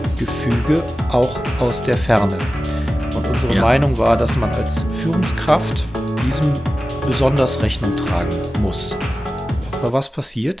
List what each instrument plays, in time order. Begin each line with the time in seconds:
Already playing: fingered electric bass E1
0.04 kick, closed hi-hat, open hi-hat, shaker
0.17 snare, open hi-hat
0.27 fingered electric bass E1, synth stab E3 D4 F#4 G#4 C#5, open hi-hat, shaker
0.41 closed hi-hat, shaker
0.51 kick, snare, clap, closed hi-hat, shaker
0.64 fingered electric bass E1, synth stab E3 D4 F#4 G#4 C#5, closed hi-hat
0.75 open hi-hat, shaker
0.88 closed hi-hat, shaker
0.98 fingered electric bass F#1, synth stab F#3 F#4 G#4 A4 E5, kick, closed hi-hat, shaker
1.12 closed hi-hat
1.22 open hi-hat, shaker
1.35 fingered electric bass F#1, synth stab F#3 F#4 G#4 A4 E5, closed hi-hat, shaker
1.45 kick, snare, clap, closed hi-hat, shaker
1.47 shaker
1.59 closed hi-hat
1.69 fingered electric bass F#1, synth stab F#3 F#4 G#4 A4 E5, open hi-hat, shaker
1.70 shaker
1.83 closed hi-hat, shaker
1.92 kick, closed hi-hat, shaker
1.94 shaker
2.06 snare, closed hi-hat
2.17 fingered electric bass F#2, synth stab F#3 F#4 G#4 A4 E5, open hi-hat, shaker
2.30 closed hi-hat, shaker
2.40 kick, snare, clap, closed hi-hat, shaker
2.41 shaker
2.53 fingered electric bass D2, synth stab D3 F#4 C#5 D5 E5, clap, closed hi-hat
2.64 open hi-hat, shaker
2.77 closed hi-hat, shaker
2.88 fingered electric bass D2, synth stab D3 F#4 C#5 D5 E5, kick, closed hi-hat, shaker
3.01 clap, closed hi-hat
3.11 open hi-hat, shaker
3.24 fingered electric bass D2, synth stab D3 F#4 C#5 D5 E5, snare, closed hi-hat, shaker
3.35 kick, snare, clap, closed hi-hat, shaker
3.47 closed hi-hat
3.58 fingered electric bass D2, synth stab D3 F#4 C#5 D5 E5, kick, open hi-hat, shaker
3.72 snare, closed hi-hat, shaker
3.82 kick, closed hi-hat, open hi-hat, shaker
3.95 snare, open hi-hat
4.06 fingered electric bass D2, synth stab D3 F#4 C#5 D5 E5, open hi-hat, shaker
4.19 closed hi-hat, shaker
4.29 kick, snare, clap, closed hi-hat, shaker
4.42 fingered electric bass D2, synth stab D3 F#4 C#5 D5 F#5, closed hi-hat
4.53 open hi-hat, shaker
4.66 closed hi-hat, shaker
4.76 fingered electric bass A1, synth stab A3 E4 G#4 A4 C#5, kick, closed hi-hat, shaker
4.90 closed hi-hat
5.00 open hi-hat, shaker
5.13 fingered electric bass A1, synth stab A3 E4 G#4 A4 C#5, closed hi-hat, shaker
5.24 kick, snare, clap, closed hi-hat, shaker
5.37 closed hi-hat
5.47 fingered electric bass A1, synth stab A3 E4 G#4 A4 C#5, open hi-hat, shaker
5.60 closed hi-hat, shaker
5.71 kick, closed hi-hat, shaker
5.84 snare, closed hi-hat
5.95 fingered electric bass A2, synth stab A3 E4 G#4 A4 C#5, open hi-hat, shaker
6.08 closed hi-hat, shaker
6.18 kick, snare, clap, closed hi-hat, shaker
6.31 fingered electric bass E1, synth stab E3 D4 F#4 G#4 C#5, clap, closed hi-hat
6.42 open hi-hat, shaker
6.55 closed hi-hat, shaker
6.66 fingered electric bass E1, synth stab E3 D4 F#4 G#4 C#5, kick, closed hi-hat, shaker
6.79 clap, closed hi-hat
6.89 open hi-hat, shaker
7.02 fingered electric bass E1, synth stab E3 D4 F#4 G#4 C#5, snare, closed hi-hat, shaker
7.13 kick, snare, clap, closed hi-hat, shaker
7.25 closed hi-hat
7.36 fingered electric bass E1, synth stab E3 D4 F#4 G#4 C#5, open hi-hat, shaker
7.49 snare, closed hi-hat, shaker
7.60 kick, closed hi-hat, open hi-hat, shaker
7.73 snare, open hi-hat
7.84 fingered electric bass E1, synth stab E3 D4 F#4 G#4 C#5, open hi-hat, shaker
7.97 closed hi-hat, shaker
8.07 kick, snare, clap, closed hi-hat, shaker
8.20 fingered electric bass E1, synth stab E3 D4 F#4 G#4 C#5, closed hi-hat
8.30 open hi-hat, shaker
8.44 closed hi-hat, shaker
8.54 fingered electric bass F#1, synth stab F#3 F#4 G#4 A4 E5, kick, closed hi-hat, shaker
8.67 closed hi-hat
8.78 open hi-hat, shaker
8.91 fingered electric bass F#1, synth stab F#3 F#4 G#4 A4 E5, closed hi-hat, shaker
9.02 kick, snare, clap, closed hi-hat, shaker
9.15 closed hi-hat
9.25 fingered electric bass F#1, synth stab F#3 F#4 G#4 A4 E5, open hi-hat, shaker
9.38 closed hi-hat, shaker
9.49 kick, closed hi-hat, shaker
9.62 snare, closed hi-hat
9.72 fingered electric bass F#1, synth stab F#3 F#4 G#4 A4 E5, open hi-hat, shaker
9.86 closed hi-hat, shaker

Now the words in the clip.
Gefüge auch aus der Ferne. Und unsere ja. Meinung war, dass man als Führungskraft diesem besonders Rechnung tragen muss. Aber was passiert?